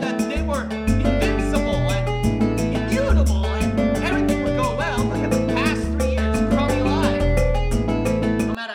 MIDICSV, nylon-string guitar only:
0, 0, Header, 1, 3, 480
1, 0, Start_track
1, 0, Key_signature, 0, "minor"
1, 0, Tempo, 341686
1, 1708, Time_signature, 4, 2, 24, 8
1, 12005, End_track
2, 0, Start_track
2, 0, Title_t, "Nylon-string guitar"
2, 0, Program_c, 0, 24
2, 25, Note_on_c, 0, 64, 72
2, 40, Note_on_c, 0, 59, 67
2, 47, Note_on_c, 0, 57, 55
2, 733, Note_off_c, 0, 57, 0
2, 737, Note_off_c, 0, 64, 0
2, 745, Note_off_c, 0, 59, 0
2, 1221, Note_on_c, 0, 50, 46
2, 1229, Note_on_c, 0, 57, 46
2, 1235, Note_on_c, 0, 60, 50
2, 1243, Note_on_c, 0, 65, 50
2, 1447, Note_off_c, 0, 65, 0
2, 1455, Note_off_c, 0, 50, 0
2, 1459, Note_off_c, 0, 57, 0
2, 1462, Note_off_c, 0, 60, 0
2, 1464, Note_on_c, 0, 65, 70
2, 1478, Note_on_c, 0, 60, 61
2, 1487, Note_on_c, 0, 57, 59
2, 1695, Note_on_c, 0, 50, 78
2, 1697, Note_off_c, 0, 65, 0
2, 1702, Note_off_c, 0, 57, 0
2, 1703, Note_off_c, 0, 60, 0
2, 1708, Note_on_c, 0, 55, 80
2, 1713, Note_on_c, 0, 62, 77
2, 1725, Note_on_c, 0, 67, 86
2, 1921, Note_off_c, 0, 67, 0
2, 1932, Note_off_c, 0, 50, 0
2, 1935, Note_off_c, 0, 62, 0
2, 1938, Note_off_c, 0, 55, 0
2, 1938, Note_on_c, 0, 67, 64
2, 1952, Note_on_c, 0, 62, 70
2, 1961, Note_on_c, 0, 55, 53
2, 2652, Note_off_c, 0, 67, 0
2, 2659, Note_off_c, 0, 62, 0
2, 2664, Note_off_c, 0, 55, 0
2, 3139, Note_on_c, 0, 50, 50
2, 3152, Note_on_c, 0, 56, 56
2, 3156, Note_on_c, 0, 59, 49
2, 3167, Note_on_c, 0, 64, 56
2, 3361, Note_off_c, 0, 64, 0
2, 3373, Note_off_c, 0, 50, 0
2, 3373, Note_off_c, 0, 59, 0
2, 3378, Note_on_c, 0, 64, 64
2, 3379, Note_off_c, 0, 56, 0
2, 3389, Note_on_c, 0, 59, 70
2, 3393, Note_on_c, 0, 56, 60
2, 3405, Note_on_c, 0, 50, 53
2, 3602, Note_off_c, 0, 50, 0
2, 3608, Note_on_c, 0, 52, 81
2, 3612, Note_off_c, 0, 64, 0
2, 3614, Note_off_c, 0, 56, 0
2, 3614, Note_off_c, 0, 59, 0
2, 3620, Note_on_c, 0, 57, 79
2, 3631, Note_on_c, 0, 59, 82
2, 3637, Note_on_c, 0, 64, 85
2, 3838, Note_off_c, 0, 64, 0
2, 3846, Note_off_c, 0, 59, 0
2, 3847, Note_off_c, 0, 52, 0
2, 3853, Note_off_c, 0, 57, 0
2, 3855, Note_on_c, 0, 64, 78
2, 3863, Note_on_c, 0, 59, 68
2, 3878, Note_on_c, 0, 57, 56
2, 4562, Note_off_c, 0, 57, 0
2, 4571, Note_off_c, 0, 64, 0
2, 4575, Note_off_c, 0, 59, 0
2, 5055, Note_on_c, 0, 50, 50
2, 5060, Note_on_c, 0, 57, 47
2, 5069, Note_on_c, 0, 60, 54
2, 5077, Note_on_c, 0, 65, 56
2, 5286, Note_off_c, 0, 65, 0
2, 5291, Note_off_c, 0, 50, 0
2, 5293, Note_off_c, 0, 57, 0
2, 5298, Note_off_c, 0, 60, 0
2, 5303, Note_on_c, 0, 65, 64
2, 5314, Note_on_c, 0, 60, 62
2, 5326, Note_on_c, 0, 57, 52
2, 5535, Note_off_c, 0, 65, 0
2, 5536, Note_on_c, 0, 50, 74
2, 5540, Note_off_c, 0, 60, 0
2, 5541, Note_off_c, 0, 57, 0
2, 5547, Note_on_c, 0, 55, 84
2, 5559, Note_on_c, 0, 62, 85
2, 5560, Note_on_c, 0, 67, 86
2, 5761, Note_off_c, 0, 67, 0
2, 5771, Note_off_c, 0, 50, 0
2, 5776, Note_off_c, 0, 62, 0
2, 5777, Note_off_c, 0, 55, 0
2, 5778, Note_on_c, 0, 67, 68
2, 5793, Note_on_c, 0, 62, 73
2, 5803, Note_on_c, 0, 55, 62
2, 6493, Note_off_c, 0, 67, 0
2, 6500, Note_off_c, 0, 62, 0
2, 6503, Note_off_c, 0, 55, 0
2, 6981, Note_on_c, 0, 50, 43
2, 6989, Note_on_c, 0, 56, 46
2, 6999, Note_on_c, 0, 59, 46
2, 7002, Note_on_c, 0, 64, 53
2, 7207, Note_off_c, 0, 64, 0
2, 7213, Note_off_c, 0, 59, 0
2, 7215, Note_off_c, 0, 50, 0
2, 7218, Note_off_c, 0, 56, 0
2, 7224, Note_on_c, 0, 64, 66
2, 7230, Note_on_c, 0, 59, 56
2, 7241, Note_on_c, 0, 56, 55
2, 7245, Note_on_c, 0, 50, 54
2, 7449, Note_off_c, 0, 50, 0
2, 7455, Note_on_c, 0, 52, 71
2, 7456, Note_off_c, 0, 64, 0
2, 7459, Note_off_c, 0, 59, 0
2, 7460, Note_off_c, 0, 56, 0
2, 7466, Note_on_c, 0, 57, 73
2, 7474, Note_on_c, 0, 59, 78
2, 7482, Note_on_c, 0, 64, 74
2, 7681, Note_off_c, 0, 64, 0
2, 7692, Note_off_c, 0, 52, 0
2, 7697, Note_off_c, 0, 57, 0
2, 7697, Note_off_c, 0, 59, 0
2, 7697, Note_on_c, 0, 64, 66
2, 7714, Note_on_c, 0, 59, 62
2, 7724, Note_on_c, 0, 57, 58
2, 8414, Note_off_c, 0, 64, 0
2, 8416, Note_off_c, 0, 57, 0
2, 8422, Note_off_c, 0, 59, 0
2, 8896, Note_on_c, 0, 50, 51
2, 8907, Note_on_c, 0, 57, 45
2, 8913, Note_on_c, 0, 60, 45
2, 8924, Note_on_c, 0, 65, 51
2, 9120, Note_off_c, 0, 65, 0
2, 9128, Note_off_c, 0, 60, 0
2, 9133, Note_off_c, 0, 50, 0
2, 9137, Note_on_c, 0, 65, 66
2, 9139, Note_off_c, 0, 57, 0
2, 9145, Note_on_c, 0, 60, 58
2, 9157, Note_on_c, 0, 57, 60
2, 9374, Note_off_c, 0, 65, 0
2, 9378, Note_off_c, 0, 60, 0
2, 9380, Note_on_c, 0, 50, 69
2, 9384, Note_off_c, 0, 57, 0
2, 9390, Note_on_c, 0, 55, 79
2, 9396, Note_on_c, 0, 62, 73
2, 9406, Note_on_c, 0, 67, 83
2, 9605, Note_off_c, 0, 67, 0
2, 9616, Note_off_c, 0, 50, 0
2, 9619, Note_off_c, 0, 62, 0
2, 9621, Note_off_c, 0, 55, 0
2, 9622, Note_on_c, 0, 67, 75
2, 9636, Note_on_c, 0, 62, 63
2, 9647, Note_on_c, 0, 55, 67
2, 10338, Note_off_c, 0, 67, 0
2, 10345, Note_off_c, 0, 62, 0
2, 10349, Note_off_c, 0, 55, 0
2, 10830, Note_on_c, 0, 50, 51
2, 10840, Note_on_c, 0, 56, 50
2, 10848, Note_on_c, 0, 59, 53
2, 10854, Note_on_c, 0, 64, 49
2, 11052, Note_off_c, 0, 64, 0
2, 11062, Note_off_c, 0, 50, 0
2, 11062, Note_off_c, 0, 59, 0
2, 11067, Note_off_c, 0, 56, 0
2, 11068, Note_on_c, 0, 64, 76
2, 11079, Note_on_c, 0, 59, 68
2, 11084, Note_on_c, 0, 56, 54
2, 11091, Note_on_c, 0, 50, 49
2, 11300, Note_off_c, 0, 50, 0
2, 11302, Note_off_c, 0, 64, 0
2, 11306, Note_on_c, 0, 52, 68
2, 11307, Note_off_c, 0, 59, 0
2, 11310, Note_off_c, 0, 56, 0
2, 11319, Note_on_c, 0, 57, 79
2, 11321, Note_on_c, 0, 59, 83
2, 11330, Note_on_c, 0, 64, 82
2, 11532, Note_off_c, 0, 64, 0
2, 11541, Note_off_c, 0, 52, 0
2, 11547, Note_off_c, 0, 57, 0
2, 11549, Note_off_c, 0, 59, 0
2, 11549, Note_on_c, 0, 64, 74
2, 11563, Note_on_c, 0, 59, 65
2, 11574, Note_on_c, 0, 57, 63
2, 12005, Note_off_c, 0, 57, 0
2, 12005, Note_off_c, 0, 59, 0
2, 12005, Note_off_c, 0, 64, 0
2, 12005, End_track
3, 0, Start_track
3, 0, Title_t, "Muted nylon-string guitar strokes"
3, 743, Note_on_c, 9, 29, 66
3, 883, Note_off_c, 9, 29, 0
3, 2670, Note_on_c, 9, 29, 71
3, 2811, Note_off_c, 9, 29, 0
3, 4573, Note_on_c, 9, 29, 72
3, 4714, Note_off_c, 9, 29, 0
3, 6497, Note_on_c, 9, 29, 59
3, 6637, Note_off_c, 9, 29, 0
3, 8424, Note_on_c, 9, 29, 60
3, 8565, Note_off_c, 9, 29, 0
3, 10352, Note_on_c, 9, 29, 66
3, 10492, Note_off_c, 9, 29, 0
3, 12005, End_track
0, 0, End_of_file